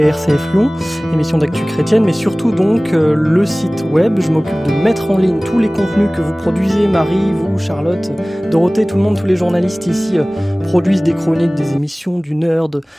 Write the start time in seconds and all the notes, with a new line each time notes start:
Already playing: E3 A4
0.03 E2
0.28 E3 B4
0.81 B4
1.03 E3
1.52 A2 E3 C4 G4 C5
1.78 E3
2.04 C4
2.28 G4
2.52 E3
2.77 C4
3.00 A2
3.25 E3
3.49 C4
3.72 G4
3.95 E3
4.21 C4
4.44 E2 E3 A3 G4 B4
4.68 E3 G4
5.19 A3
5.41 E3 B4
5.78 B4
5.92 E2
6.17 E3
6.43 A3
6.70 A4
6.93 E3 G4
7.20 A3
7.45 G2
7.69 G3
7.92 A3
8.18 G3
8.43 A3
8.68 G4
8.91 G2
9.15 G3
9.40 A3
9.64 G3
9.88 A3
10.12 G4
10.36 G2
10.60 E3
10.86 D4
11.10 E3
11.35 D4
11.60 G4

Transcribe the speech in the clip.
RCF Lyon, émission d'actu chrétienne, mais surtout donc le site web. Je m'occupe de mettre en ligne tous les contenus que vous produisez, Marie, vous, Charlotte, Dorothée, tout le monde, tous les journalistes ici produisent des chroniques, des émissions, du nerd,